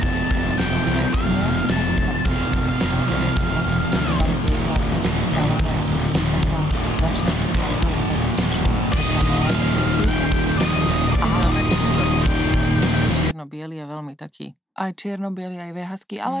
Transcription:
<<
  \new Staff \with { instrumentName = "Lead electric guitar" } { \time 4/4 \key ees \lydian \tempo 4 = 108 a''4 g''4 f''4 a''4 | f''8. f''8. f''2 r8 | r1 | r1 |
ees''4 f''4 g''4 ees''4 | d''8. ees''8. ees''8 g''4. r8 | }
  \new Staff \with { instrumentName = "Distorted electric guitar" } { \clef bass \time 4/4 \key ees \lydian <f, c f>4. <f, c f>2~ <f, c f>8 | <f, c f>4. <f, c f>2~ <f, c f>8 | <ees, bes, ees>4. <ees, bes, ees>2~ <ees, bes, ees>8 | <ees, bes, ees>4. <ees, bes, ees>2~ <ees, bes, ees>8 |
<ees, bes, ees>8 <bes, ees>8 <ees, bes, ees>8 <bes, ees>4. <ees, bes, ees>8 <bes, ees>8 | <ees, bes, ees>8 <bes, ees>8 <ees, bes, ees>8 <bes, ees>4. <ees, bes, ees>8 <bes, ees>8 | }
  \new Staff \with { instrumentName = "Picked electric bass" } { \clef bass \time 4/4 \key ees \lydian f,,8 f,,8 f,,8 c,8 f,,8 f,,8 f,,4 | f,,8 f,,8 f,,8 c,8 f,,8 f,,8 d,4 | ees,,8 ees,,8 ees,,8 bes,,8 ees,,8 ees,,8 ees,,4 | ees,,8 ees,,8 ees,,8 bes,,8 ees,,8 ees,,8 ees,,4 |
ees,,8 ees,,8 ees,,4 ees,,4 ees,,8 ees,,8 | ees,,8 ees,,8 ees,,8 ees,,8 ees,,8 ees,,8 ees,,8 ees,,8 | }
  \new DrumStaff \with { instrumentName = "Drums" } \drummode { \time 4/4 <hho bd>8 <hho bd>8 <hho sn>8 hho8 <hho bd>8 hho8 <hho sn>8 <hho bd>8 | <hho bd>8 <hho bd>8 <hho sn>8 hho8 <hho bd>8 hho8 <hho sn>16 sn16 <hho bd>8 | <hho bd>8 <hho bd>8 <hho sn>8 hho8 <hho bd>8 hho8 <hho sn>8 <hho bd>8 | <hho bd>8 <hho bd>8 <hho sn>8 <hho bd>8 <hho bd>8 hho8 <hho sn>8 <hho bd>8 |
<cymc bd>8 bd8 <cymc sn>4 <cymc bd>8 <bd sn>16 sn16 <cymc sn>4 | <cymc bd>8 bd8 <cymc sn>4 <cymc bd>8 bd8 <cymc sn>4 | }
>>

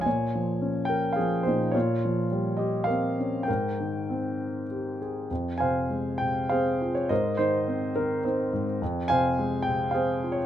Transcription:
<<
  \new Staff \with { instrumentName = "Grand piano" } { \time 3/4 \key f \minor \tempo 4 = 105 << { aes''4. g''8 f''8 c''8 | des''4 r8 ees''8 f''4 | g''2 r4 | r8 aes''4 g''8 f''8. des''16 |
ees''8 c''4 bes'8 c''8. r16 | r8 aes''4 g''8 f''8. des''16 | } \\ { des''4. bes'8 aes'8 ees'8 | f'4 r8 g'8 bes'4 | bes'2 r4 | r8 <c'' f''>4. <aes' c''>4 |
<bes' c''>8 ees'4. ees'4 | r8 <c'' f''>4. <aes' c''>4 | } >> }
  \new Staff \with { instrumentName = "Grand piano" } { \clef bass \time 3/4 \key f \minor bes,8 f8 des'4 f8 bes,8 | bes,8 f8 g4 c'8 des'8 | aes,8 ees8 c'4 g'8 aes'8 | f,8 c8 aes8 c8 c'8 f'8 |
aes,8 ees8 c'8 ees8 c'8 aes,8 | f,8 c8 aes8 c8 c'8 f'8 | }
>>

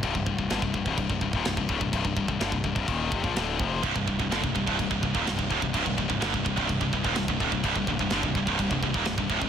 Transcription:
<<
  \new Staff \with { instrumentName = "Distorted electric guitar" } { \clef bass \time 4/4 \key c \minor \tempo 4 = 126 <c, g,>16 <c, g,>16 <c, g,>16 <c, g,>16 <g, d>16 <c, g,>16 <c, g,>16 <c, g,>16 <c, g,>16 <c, g,>16 <c, g,>16 <ees, bes,>16 <c, g,>16 <c, g,>16 <d, a,>16 <c, g,>16 | <c, g,>16 <c, g,>16 <c, g,>16 <c, g,>16 <g, d>16 <c, g,>16 <c, g,>16 <c, g,>16 <ees, bes, ees>8 <f, c>16 <bes, f>16 <d, a, d>8 <f, c f>8 | <c, g,>16 <c, g,>16 <c, g,>16 <c, g,>16 <g, d>16 <c, g,>16 <c, g,>16 <c, g,>16 <c, g,>16 <c, g,>16 <c, g,>16 <ees, bes,>16 <c, g,>16 <c, g,>16 <d, a,>16 <c, g,>16 | <c, g,>16 <c, g,>16 <c, g,>16 <c, g,>16 <g, d>16 <c, g,>16 <c, g,>16 <c, g,>16 <c, g,>16 <c, g,>16 <c, g,>16 <ees, bes,>16 <c, g,>16 <c, g,>16 <d, a,>16 <c, g,>16 |
<c, g,>16 <c, g,>16 <c, g,>16 <c, g,>16 <g, d>16 <c, g,>16 <c, g,>16 <c, g,>16 <c, g,>16 <c, g,>16 <c, g,>16 <ees, bes,>16 <c, g,>16 <c, g,>16 <d, a,>16 <c, g,>16 | }
  \new Staff \with { instrumentName = "Distorted electric guitar" } { \clef bass \time 4/4 \key c \minor r1 | r1 | <c, g,>16 <c, g,>16 <c, g,>16 <c, g,>16 <g, d>16 <c, g,>16 <c, g,>16 <c, g,>16 <c, g,>16 <c, g,>16 <c, g,>16 <ees, bes,>16 <c, g,>16 <c, g,>16 <d, a,>16 <c, g,>16 | <c, g,>16 <c, g,>16 <c, g,>16 <c, g,>16 <g, d>16 <c, g,>16 <c, g,>16 <c, g,>16 <c, g,>16 <c, g,>16 <c, g,>16 <ees, bes,>16 <c, g,>16 <c, g,>16 <d, a,>16 <c, g,>16 |
<c, g,>16 <c, g,>16 <c, g,>16 <c, g,>16 <g, d>16 <c, g,>16 <c, g,>16 <c, g,>16 <c, g,>16 <c, g,>16 <c, g,>16 <ees, bes,>16 <c, g,>16 <c, g,>16 <d, a,>16 <c, g,>16 | }
  \new Staff \with { instrumentName = "Picked electric bass" } { \clef bass \time 4/4 \key c \minor c,,16 c,,16 c,,16 c,,16 g,,16 c,,16 c,,16 c,,16 c,,16 c,,16 c,,16 ees,,16 c,,16 c,,16 d,,16 c,,16 | c,,16 c,,16 c,,16 c,,16 g,,16 c,,16 c,,16 c,,16 ees,,8 f,,16 bes,,16 d,,8 f,,8 | c,,16 c,,16 c,,16 c,,16 g,,16 c,,16 c,,16 c,,16 c,,16 c,,16 c,,16 ees,,16 c,,16 c,,16 d,,16 c,,16 | c,,16 c,,16 c,,16 c,,16 g,,16 c,,16 c,,16 c,,16 c,,16 c,,16 c,,16 ees,,16 c,,16 c,,16 d,,16 c,,16 |
c,,16 c,,16 c,,16 c,,16 g,,16 c,,16 c,,16 c,,16 c,,16 c,,16 c,,16 ees,,16 c,,16 c,,16 d,,16 c,,16 | }
  \new DrumStaff \with { instrumentName = "Drums" } \drummode { \time 4/4 <cymc bd>16 bd16 bd16 bd16 <cymc sn>16 bd16 bd16 bd16 <cymc bd>16 bd16 bd16 bd16 <cymc sn>16 bd16 bd16 bd16 | <cymc bd>16 bd16 bd16 bd16 <cymc sn>16 bd16 bd16 bd16 <cymc bd>8 bd16 bd16 <cymc sn>8 bd8 | <cymc bd>16 bd16 bd16 bd16 <cymc sn>16 bd16 bd16 bd16 <cymc bd>16 bd16 bd16 bd16 <cymc sn>16 bd16 bd16 bd16 | <cymc bd>16 bd16 bd16 bd16 <cymc sn>16 bd16 bd16 bd16 <cymc bd>16 bd16 bd16 bd16 <cymc sn>16 bd16 bd16 bd16 |
<cymc bd>16 bd16 bd16 bd16 <cymc sn>16 bd16 bd16 bd16 <cymc bd>16 bd16 bd16 bd16 <cymc sn>16 bd16 bd16 bd16 | }
>>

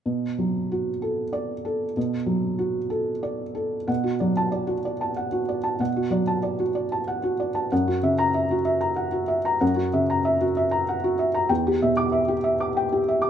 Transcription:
<<
  \new Staff \with { instrumentName = "Felt piano" } { \time 3/4 \key b \minor \tempo 4 = 95 << { r2 d''8. r16 | r2. | r8. a''8 r4. r16 | r2. |
r8. ais''8 r4. r16 | r2. | r8. d'''8 r4. r16 | } \\ { r2. | r2. | fis''16 fis'16 d''8 d''16 fis'16 d''16 a''16 fis''16 fis'16 d''16 a''16 | fis''16 fis'16 d''16 a''16 d''16 fis'16 d''16 a''16 fis''16 fis'16 d''16 a''16 |
fis''16 fis'16 e''8 e''16 fis'16 e''16 ais''16 fis''16 fis'16 e''16 ais''16 | fis''16 fis'16 e''16 ais''16 e''16 fis'16 e''16 ais''16 fis''16 fis'16 e''16 ais''16 | g''16 g'16 e''8 e''16 g'16 e''16 d'''16 g''16 g'16 e''16 d'''16 | } >> }
  \new Staff \with { instrumentName = "Felt piano" } { \clef bass \time 3/4 \key b \minor b,8 fis8 fis'8 a'4 a'8 | b,8 fis8 fis'8 a'8 d''8 a'8 | b,8 fis4 r4. | b,8 fis4 r4. |
fis,8 cis4 r4. | fis,8 cis4 r4. | e,8 b,4 r4. | }
>>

